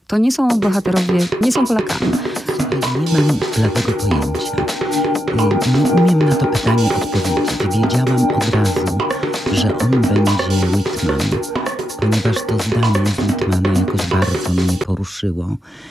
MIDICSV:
0, 0, Header, 1, 4, 480
1, 0, Start_track
1, 0, Key_signature, -2, "minor"
1, 0, Tempo, 465116
1, 518, Time_signature, 4, 2, 24, 8
1, 15311, End_track
2, 0, Start_track
2, 0, Title_t, "Ambient pad"
2, 0, Program_c, 0, 92
2, 519, Note_on_c, 0, 62, 79
2, 924, Note_on_c, 0, 70, 88
2, 1865, Note_on_c, 0, 79, 88
2, 15311, Note_off_c, 0, 62, 0
2, 15311, Note_off_c, 0, 70, 0
2, 15311, Note_off_c, 0, 79, 0
2, 15311, End_track
3, 0, Start_track
3, 0, Title_t, "Percussion blips"
3, 643, Note_on_c, 9, 63, 70
3, 746, Note_off_c, 9, 63, 0
3, 884, Note_on_c, 9, 63, 39
3, 987, Note_off_c, 9, 63, 0
3, 1125, Note_on_c, 9, 63, 69
3, 1228, Note_off_c, 9, 63, 0
3, 1364, Note_on_c, 9, 63, 70
3, 1467, Note_off_c, 9, 63, 0
3, 1604, Note_on_c, 9, 56, 60
3, 1604, Note_on_c, 9, 63, 41
3, 1707, Note_off_c, 9, 56, 0
3, 1707, Note_off_c, 9, 63, 0
3, 1845, Note_on_c, 9, 63, 71
3, 1948, Note_off_c, 9, 63, 0
3, 2085, Note_on_c, 9, 63, 69
3, 2085, Note_on_c, 9, 64, 73
3, 2188, Note_off_c, 9, 63, 0
3, 2188, Note_off_c, 9, 64, 0
3, 2198, Note_on_c, 9, 64, 85
3, 2301, Note_off_c, 9, 64, 0
3, 2326, Note_on_c, 9, 63, 40
3, 2429, Note_off_c, 9, 63, 0
3, 2565, Note_on_c, 9, 63, 74
3, 2668, Note_off_c, 9, 63, 0
3, 2678, Note_on_c, 9, 64, 87
3, 2782, Note_off_c, 9, 64, 0
3, 2805, Note_on_c, 9, 63, 71
3, 2909, Note_off_c, 9, 63, 0
3, 2918, Note_on_c, 9, 56, 56
3, 3022, Note_off_c, 9, 56, 0
3, 3045, Note_on_c, 9, 63, 41
3, 3149, Note_off_c, 9, 63, 0
3, 3285, Note_on_c, 9, 63, 72
3, 3388, Note_off_c, 9, 63, 0
3, 3525, Note_on_c, 9, 63, 74
3, 3629, Note_off_c, 9, 63, 0
3, 3765, Note_on_c, 9, 63, 42
3, 3868, Note_off_c, 9, 63, 0
3, 4004, Note_on_c, 9, 63, 71
3, 4107, Note_off_c, 9, 63, 0
3, 4245, Note_on_c, 9, 56, 58
3, 4245, Note_on_c, 9, 63, 75
3, 4245, Note_on_c, 9, 64, 87
3, 4348, Note_off_c, 9, 56, 0
3, 4348, Note_off_c, 9, 63, 0
3, 4348, Note_off_c, 9, 64, 0
3, 4485, Note_on_c, 9, 63, 42
3, 4588, Note_off_c, 9, 63, 0
3, 4725, Note_on_c, 9, 63, 71
3, 4829, Note_off_c, 9, 63, 0
3, 4965, Note_on_c, 9, 63, 75
3, 5069, Note_off_c, 9, 63, 0
3, 5206, Note_on_c, 9, 63, 43
3, 5309, Note_off_c, 9, 63, 0
3, 5445, Note_on_c, 9, 63, 76
3, 5548, Note_off_c, 9, 63, 0
3, 5559, Note_on_c, 9, 56, 57
3, 5662, Note_off_c, 9, 56, 0
3, 5686, Note_on_c, 9, 63, 76
3, 5789, Note_off_c, 9, 63, 0
3, 5927, Note_on_c, 9, 63, 41
3, 5927, Note_on_c, 9, 64, 72
3, 6030, Note_off_c, 9, 63, 0
3, 6030, Note_off_c, 9, 64, 0
3, 6039, Note_on_c, 9, 64, 86
3, 6143, Note_off_c, 9, 64, 0
3, 6166, Note_on_c, 9, 63, 74
3, 6269, Note_off_c, 9, 63, 0
3, 6406, Note_on_c, 9, 63, 74
3, 6509, Note_off_c, 9, 63, 0
3, 6519, Note_on_c, 9, 64, 85
3, 6622, Note_off_c, 9, 64, 0
3, 6646, Note_on_c, 9, 63, 41
3, 6749, Note_off_c, 9, 63, 0
3, 6886, Note_on_c, 9, 56, 57
3, 6886, Note_on_c, 9, 63, 75
3, 6989, Note_off_c, 9, 56, 0
3, 6989, Note_off_c, 9, 63, 0
3, 7125, Note_on_c, 9, 63, 74
3, 7228, Note_off_c, 9, 63, 0
3, 7365, Note_on_c, 9, 63, 42
3, 7468, Note_off_c, 9, 63, 0
3, 7605, Note_on_c, 9, 63, 72
3, 7709, Note_off_c, 9, 63, 0
3, 7845, Note_on_c, 9, 63, 75
3, 7948, Note_off_c, 9, 63, 0
3, 8085, Note_on_c, 9, 63, 42
3, 8085, Note_on_c, 9, 64, 83
3, 8188, Note_off_c, 9, 63, 0
3, 8188, Note_off_c, 9, 64, 0
3, 8325, Note_on_c, 9, 63, 70
3, 8428, Note_off_c, 9, 63, 0
3, 8565, Note_on_c, 9, 63, 41
3, 8668, Note_off_c, 9, 63, 0
3, 8805, Note_on_c, 9, 63, 74
3, 8908, Note_off_c, 9, 63, 0
3, 9044, Note_on_c, 9, 63, 73
3, 9148, Note_off_c, 9, 63, 0
3, 9285, Note_on_c, 9, 56, 62
3, 9285, Note_on_c, 9, 63, 42
3, 9388, Note_off_c, 9, 56, 0
3, 9388, Note_off_c, 9, 63, 0
3, 9525, Note_on_c, 9, 63, 74
3, 9628, Note_off_c, 9, 63, 0
3, 9765, Note_on_c, 9, 63, 72
3, 9765, Note_on_c, 9, 64, 69
3, 9868, Note_off_c, 9, 63, 0
3, 9868, Note_off_c, 9, 64, 0
3, 9878, Note_on_c, 9, 64, 78
3, 9981, Note_off_c, 9, 64, 0
3, 10005, Note_on_c, 9, 63, 41
3, 10108, Note_off_c, 9, 63, 0
3, 10244, Note_on_c, 9, 63, 69
3, 10348, Note_off_c, 9, 63, 0
3, 10357, Note_on_c, 9, 64, 84
3, 10461, Note_off_c, 9, 64, 0
3, 10484, Note_on_c, 9, 63, 67
3, 10588, Note_off_c, 9, 63, 0
3, 10598, Note_on_c, 9, 56, 63
3, 10701, Note_off_c, 9, 56, 0
3, 10726, Note_on_c, 9, 63, 39
3, 10829, Note_off_c, 9, 63, 0
3, 10966, Note_on_c, 9, 63, 69
3, 11069, Note_off_c, 9, 63, 0
3, 11205, Note_on_c, 9, 63, 72
3, 11309, Note_off_c, 9, 63, 0
3, 11446, Note_on_c, 9, 63, 41
3, 11549, Note_off_c, 9, 63, 0
3, 11686, Note_on_c, 9, 63, 69
3, 11789, Note_off_c, 9, 63, 0
3, 11925, Note_on_c, 9, 56, 63
3, 11925, Note_on_c, 9, 63, 70
3, 11925, Note_on_c, 9, 64, 81
3, 12028, Note_off_c, 9, 56, 0
3, 12028, Note_off_c, 9, 63, 0
3, 12028, Note_off_c, 9, 64, 0
3, 12166, Note_on_c, 9, 63, 39
3, 12269, Note_off_c, 9, 63, 0
3, 12405, Note_on_c, 9, 63, 70
3, 12508, Note_off_c, 9, 63, 0
3, 12645, Note_on_c, 9, 63, 70
3, 12748, Note_off_c, 9, 63, 0
3, 12885, Note_on_c, 9, 63, 39
3, 12988, Note_off_c, 9, 63, 0
3, 13125, Note_on_c, 9, 63, 71
3, 13228, Note_off_c, 9, 63, 0
3, 13238, Note_on_c, 9, 56, 65
3, 13341, Note_off_c, 9, 56, 0
3, 13365, Note_on_c, 9, 63, 69
3, 13468, Note_off_c, 9, 63, 0
3, 13604, Note_on_c, 9, 63, 39
3, 13604, Note_on_c, 9, 64, 72
3, 13708, Note_off_c, 9, 63, 0
3, 13708, Note_off_c, 9, 64, 0
3, 13717, Note_on_c, 9, 64, 83
3, 13820, Note_off_c, 9, 64, 0
3, 13844, Note_on_c, 9, 63, 69
3, 13947, Note_off_c, 9, 63, 0
3, 14084, Note_on_c, 9, 63, 72
3, 14187, Note_off_c, 9, 63, 0
3, 14197, Note_on_c, 9, 64, 89
3, 14300, Note_off_c, 9, 64, 0
3, 14324, Note_on_c, 9, 63, 40
3, 14427, Note_off_c, 9, 63, 0
3, 14564, Note_on_c, 9, 56, 62
3, 14564, Note_on_c, 9, 63, 70
3, 14667, Note_off_c, 9, 56, 0
3, 14667, Note_off_c, 9, 63, 0
3, 14804, Note_on_c, 9, 63, 70
3, 14907, Note_off_c, 9, 63, 0
3, 15045, Note_on_c, 9, 63, 42
3, 15148, Note_off_c, 9, 63, 0
3, 15311, End_track
4, 0, Start_track
4, 0, Title_t, "Drums"
4, 517, Note_on_c, 9, 36, 102
4, 521, Note_on_c, 9, 82, 77
4, 620, Note_off_c, 9, 36, 0
4, 624, Note_off_c, 9, 82, 0
4, 650, Note_on_c, 9, 42, 42
4, 753, Note_off_c, 9, 42, 0
4, 754, Note_on_c, 9, 82, 55
4, 857, Note_off_c, 9, 82, 0
4, 993, Note_on_c, 9, 38, 95
4, 996, Note_on_c, 9, 82, 82
4, 997, Note_on_c, 9, 36, 105
4, 1096, Note_off_c, 9, 38, 0
4, 1099, Note_off_c, 9, 82, 0
4, 1100, Note_off_c, 9, 36, 0
4, 1230, Note_on_c, 9, 82, 53
4, 1237, Note_on_c, 9, 38, 40
4, 1333, Note_off_c, 9, 82, 0
4, 1340, Note_off_c, 9, 38, 0
4, 1477, Note_on_c, 9, 36, 100
4, 1478, Note_on_c, 9, 82, 79
4, 1580, Note_off_c, 9, 36, 0
4, 1581, Note_off_c, 9, 82, 0
4, 1713, Note_on_c, 9, 82, 60
4, 1817, Note_off_c, 9, 82, 0
4, 1952, Note_on_c, 9, 38, 108
4, 1956, Note_on_c, 9, 82, 85
4, 1957, Note_on_c, 9, 36, 104
4, 2055, Note_off_c, 9, 38, 0
4, 2059, Note_off_c, 9, 82, 0
4, 2060, Note_off_c, 9, 36, 0
4, 2079, Note_on_c, 9, 38, 37
4, 2182, Note_off_c, 9, 38, 0
4, 2200, Note_on_c, 9, 82, 58
4, 2304, Note_off_c, 9, 82, 0
4, 2434, Note_on_c, 9, 82, 85
4, 2437, Note_on_c, 9, 36, 105
4, 2537, Note_off_c, 9, 82, 0
4, 2540, Note_off_c, 9, 36, 0
4, 2678, Note_on_c, 9, 82, 64
4, 2781, Note_off_c, 9, 82, 0
4, 2910, Note_on_c, 9, 82, 80
4, 2914, Note_on_c, 9, 38, 111
4, 2918, Note_on_c, 9, 36, 106
4, 3014, Note_off_c, 9, 82, 0
4, 3018, Note_off_c, 9, 38, 0
4, 3021, Note_off_c, 9, 36, 0
4, 3162, Note_on_c, 9, 46, 72
4, 3265, Note_off_c, 9, 46, 0
4, 3395, Note_on_c, 9, 82, 78
4, 3398, Note_on_c, 9, 36, 105
4, 3499, Note_off_c, 9, 82, 0
4, 3501, Note_off_c, 9, 36, 0
4, 3525, Note_on_c, 9, 38, 34
4, 3628, Note_off_c, 9, 38, 0
4, 3630, Note_on_c, 9, 38, 41
4, 3646, Note_on_c, 9, 82, 55
4, 3733, Note_off_c, 9, 38, 0
4, 3749, Note_off_c, 9, 82, 0
4, 3878, Note_on_c, 9, 36, 110
4, 3879, Note_on_c, 9, 38, 104
4, 3879, Note_on_c, 9, 82, 80
4, 3981, Note_off_c, 9, 36, 0
4, 3982, Note_off_c, 9, 38, 0
4, 3982, Note_off_c, 9, 82, 0
4, 4009, Note_on_c, 9, 42, 37
4, 4112, Note_off_c, 9, 42, 0
4, 4122, Note_on_c, 9, 82, 54
4, 4225, Note_off_c, 9, 82, 0
4, 4354, Note_on_c, 9, 82, 76
4, 4358, Note_on_c, 9, 36, 107
4, 4457, Note_off_c, 9, 82, 0
4, 4461, Note_off_c, 9, 36, 0
4, 4490, Note_on_c, 9, 42, 41
4, 4593, Note_off_c, 9, 42, 0
4, 4598, Note_on_c, 9, 82, 68
4, 4701, Note_off_c, 9, 82, 0
4, 4829, Note_on_c, 9, 38, 105
4, 4838, Note_on_c, 9, 36, 109
4, 4839, Note_on_c, 9, 82, 85
4, 4933, Note_off_c, 9, 38, 0
4, 4941, Note_off_c, 9, 36, 0
4, 4942, Note_off_c, 9, 82, 0
4, 5075, Note_on_c, 9, 38, 32
4, 5078, Note_on_c, 9, 82, 64
4, 5178, Note_off_c, 9, 38, 0
4, 5181, Note_off_c, 9, 82, 0
4, 5318, Note_on_c, 9, 36, 108
4, 5319, Note_on_c, 9, 82, 74
4, 5421, Note_off_c, 9, 36, 0
4, 5423, Note_off_c, 9, 82, 0
4, 5559, Note_on_c, 9, 82, 64
4, 5662, Note_off_c, 9, 82, 0
4, 5793, Note_on_c, 9, 82, 74
4, 5798, Note_on_c, 9, 36, 111
4, 5802, Note_on_c, 9, 38, 98
4, 5896, Note_off_c, 9, 82, 0
4, 5902, Note_off_c, 9, 36, 0
4, 5905, Note_off_c, 9, 38, 0
4, 5922, Note_on_c, 9, 38, 41
4, 6025, Note_off_c, 9, 38, 0
4, 6044, Note_on_c, 9, 82, 56
4, 6148, Note_off_c, 9, 82, 0
4, 6276, Note_on_c, 9, 82, 78
4, 6279, Note_on_c, 9, 36, 108
4, 6379, Note_off_c, 9, 82, 0
4, 6382, Note_off_c, 9, 36, 0
4, 6512, Note_on_c, 9, 82, 58
4, 6615, Note_off_c, 9, 82, 0
4, 6758, Note_on_c, 9, 36, 112
4, 6761, Note_on_c, 9, 38, 105
4, 6761, Note_on_c, 9, 82, 81
4, 6862, Note_off_c, 9, 36, 0
4, 6864, Note_off_c, 9, 38, 0
4, 6864, Note_off_c, 9, 82, 0
4, 6994, Note_on_c, 9, 46, 74
4, 7098, Note_off_c, 9, 46, 0
4, 7238, Note_on_c, 9, 36, 108
4, 7239, Note_on_c, 9, 82, 73
4, 7342, Note_off_c, 9, 36, 0
4, 7342, Note_off_c, 9, 82, 0
4, 7368, Note_on_c, 9, 38, 35
4, 7471, Note_off_c, 9, 38, 0
4, 7475, Note_on_c, 9, 38, 38
4, 7477, Note_on_c, 9, 82, 59
4, 7478, Note_on_c, 9, 36, 59
4, 7578, Note_off_c, 9, 38, 0
4, 7581, Note_off_c, 9, 82, 0
4, 7582, Note_off_c, 9, 36, 0
4, 7714, Note_on_c, 9, 82, 75
4, 7718, Note_on_c, 9, 36, 113
4, 7721, Note_on_c, 9, 38, 118
4, 7817, Note_off_c, 9, 82, 0
4, 7822, Note_off_c, 9, 36, 0
4, 7824, Note_off_c, 9, 38, 0
4, 7841, Note_on_c, 9, 42, 35
4, 7944, Note_off_c, 9, 42, 0
4, 7958, Note_on_c, 9, 82, 58
4, 8061, Note_off_c, 9, 82, 0
4, 8193, Note_on_c, 9, 82, 84
4, 8198, Note_on_c, 9, 36, 105
4, 8296, Note_off_c, 9, 82, 0
4, 8301, Note_off_c, 9, 36, 0
4, 8326, Note_on_c, 9, 42, 39
4, 8429, Note_off_c, 9, 42, 0
4, 8440, Note_on_c, 9, 82, 64
4, 8543, Note_off_c, 9, 82, 0
4, 8678, Note_on_c, 9, 36, 107
4, 8679, Note_on_c, 9, 38, 99
4, 8682, Note_on_c, 9, 82, 79
4, 8781, Note_off_c, 9, 36, 0
4, 8782, Note_off_c, 9, 38, 0
4, 8785, Note_off_c, 9, 82, 0
4, 8805, Note_on_c, 9, 37, 35
4, 8908, Note_off_c, 9, 37, 0
4, 8922, Note_on_c, 9, 38, 38
4, 8926, Note_on_c, 9, 82, 56
4, 9025, Note_off_c, 9, 38, 0
4, 9029, Note_off_c, 9, 82, 0
4, 9151, Note_on_c, 9, 82, 74
4, 9158, Note_on_c, 9, 36, 109
4, 9254, Note_off_c, 9, 82, 0
4, 9261, Note_off_c, 9, 36, 0
4, 9397, Note_on_c, 9, 37, 69
4, 9400, Note_on_c, 9, 82, 59
4, 9501, Note_off_c, 9, 37, 0
4, 9504, Note_off_c, 9, 82, 0
4, 9635, Note_on_c, 9, 82, 78
4, 9637, Note_on_c, 9, 36, 109
4, 9639, Note_on_c, 9, 38, 111
4, 9738, Note_off_c, 9, 82, 0
4, 9741, Note_off_c, 9, 36, 0
4, 9742, Note_off_c, 9, 38, 0
4, 9763, Note_on_c, 9, 38, 40
4, 9867, Note_off_c, 9, 38, 0
4, 9878, Note_on_c, 9, 82, 66
4, 9981, Note_off_c, 9, 82, 0
4, 10112, Note_on_c, 9, 82, 78
4, 10117, Note_on_c, 9, 36, 102
4, 10117, Note_on_c, 9, 37, 36
4, 10215, Note_off_c, 9, 82, 0
4, 10220, Note_off_c, 9, 37, 0
4, 10221, Note_off_c, 9, 36, 0
4, 10354, Note_on_c, 9, 82, 60
4, 10457, Note_off_c, 9, 82, 0
4, 10589, Note_on_c, 9, 82, 83
4, 10597, Note_on_c, 9, 36, 105
4, 10604, Note_on_c, 9, 38, 113
4, 10692, Note_off_c, 9, 82, 0
4, 10700, Note_off_c, 9, 36, 0
4, 10707, Note_off_c, 9, 38, 0
4, 10726, Note_on_c, 9, 37, 72
4, 10829, Note_off_c, 9, 37, 0
4, 10838, Note_on_c, 9, 46, 77
4, 10941, Note_off_c, 9, 46, 0
4, 11077, Note_on_c, 9, 36, 99
4, 11077, Note_on_c, 9, 82, 82
4, 11180, Note_off_c, 9, 36, 0
4, 11180, Note_off_c, 9, 82, 0
4, 11200, Note_on_c, 9, 38, 33
4, 11303, Note_off_c, 9, 38, 0
4, 11316, Note_on_c, 9, 82, 58
4, 11325, Note_on_c, 9, 38, 40
4, 11420, Note_off_c, 9, 82, 0
4, 11429, Note_off_c, 9, 38, 0
4, 11446, Note_on_c, 9, 37, 36
4, 11549, Note_off_c, 9, 37, 0
4, 11556, Note_on_c, 9, 38, 113
4, 11556, Note_on_c, 9, 82, 87
4, 11557, Note_on_c, 9, 36, 104
4, 11659, Note_off_c, 9, 38, 0
4, 11660, Note_off_c, 9, 36, 0
4, 11660, Note_off_c, 9, 82, 0
4, 11676, Note_on_c, 9, 42, 39
4, 11779, Note_off_c, 9, 42, 0
4, 11799, Note_on_c, 9, 82, 66
4, 11903, Note_off_c, 9, 82, 0
4, 12037, Note_on_c, 9, 36, 102
4, 12037, Note_on_c, 9, 37, 77
4, 12040, Note_on_c, 9, 82, 76
4, 12140, Note_off_c, 9, 36, 0
4, 12141, Note_off_c, 9, 37, 0
4, 12143, Note_off_c, 9, 82, 0
4, 12165, Note_on_c, 9, 42, 42
4, 12268, Note_off_c, 9, 42, 0
4, 12276, Note_on_c, 9, 82, 66
4, 12380, Note_off_c, 9, 82, 0
4, 12513, Note_on_c, 9, 38, 112
4, 12514, Note_on_c, 9, 82, 89
4, 12517, Note_on_c, 9, 36, 103
4, 12616, Note_off_c, 9, 38, 0
4, 12617, Note_off_c, 9, 82, 0
4, 12620, Note_off_c, 9, 36, 0
4, 12759, Note_on_c, 9, 37, 37
4, 12759, Note_on_c, 9, 82, 55
4, 12862, Note_off_c, 9, 37, 0
4, 12863, Note_off_c, 9, 82, 0
4, 12997, Note_on_c, 9, 36, 101
4, 13004, Note_on_c, 9, 38, 104
4, 13008, Note_on_c, 9, 82, 74
4, 13100, Note_off_c, 9, 36, 0
4, 13108, Note_off_c, 9, 38, 0
4, 13111, Note_off_c, 9, 82, 0
4, 13241, Note_on_c, 9, 38, 36
4, 13344, Note_off_c, 9, 38, 0
4, 13357, Note_on_c, 9, 82, 58
4, 13365, Note_on_c, 9, 37, 78
4, 13460, Note_off_c, 9, 82, 0
4, 13468, Note_off_c, 9, 37, 0
4, 13475, Note_on_c, 9, 82, 77
4, 13477, Note_on_c, 9, 36, 104
4, 13479, Note_on_c, 9, 38, 117
4, 13578, Note_off_c, 9, 82, 0
4, 13581, Note_off_c, 9, 36, 0
4, 13582, Note_off_c, 9, 38, 0
4, 13610, Note_on_c, 9, 38, 39
4, 13710, Note_on_c, 9, 82, 60
4, 13714, Note_off_c, 9, 38, 0
4, 13813, Note_off_c, 9, 82, 0
4, 13957, Note_on_c, 9, 36, 107
4, 13958, Note_on_c, 9, 82, 75
4, 14061, Note_off_c, 9, 36, 0
4, 14061, Note_off_c, 9, 82, 0
4, 14084, Note_on_c, 9, 37, 39
4, 14187, Note_off_c, 9, 37, 0
4, 14193, Note_on_c, 9, 82, 67
4, 14296, Note_off_c, 9, 82, 0
4, 14433, Note_on_c, 9, 82, 78
4, 14437, Note_on_c, 9, 36, 106
4, 14445, Note_on_c, 9, 38, 117
4, 14536, Note_off_c, 9, 82, 0
4, 14541, Note_off_c, 9, 36, 0
4, 14548, Note_off_c, 9, 38, 0
4, 14674, Note_on_c, 9, 38, 36
4, 14675, Note_on_c, 9, 46, 72
4, 14677, Note_on_c, 9, 37, 76
4, 14777, Note_off_c, 9, 38, 0
4, 14779, Note_off_c, 9, 46, 0
4, 14780, Note_off_c, 9, 37, 0
4, 14910, Note_on_c, 9, 82, 76
4, 14917, Note_on_c, 9, 36, 103
4, 15013, Note_off_c, 9, 82, 0
4, 15021, Note_off_c, 9, 36, 0
4, 15041, Note_on_c, 9, 38, 33
4, 15144, Note_off_c, 9, 38, 0
4, 15152, Note_on_c, 9, 82, 67
4, 15157, Note_on_c, 9, 36, 58
4, 15256, Note_off_c, 9, 82, 0
4, 15261, Note_off_c, 9, 36, 0
4, 15311, End_track
0, 0, End_of_file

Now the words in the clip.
To nie są bohaterowie, nie są Polakami. Słuchaj, nie mam bladego pojęcia. Y, nie umiem na to pytanie odpowiedzieć. Wiedziałam od razu, że on będzie Whitman, ponieważ to zdanie z Whitmana jakoś bardzo mnie poruszyło.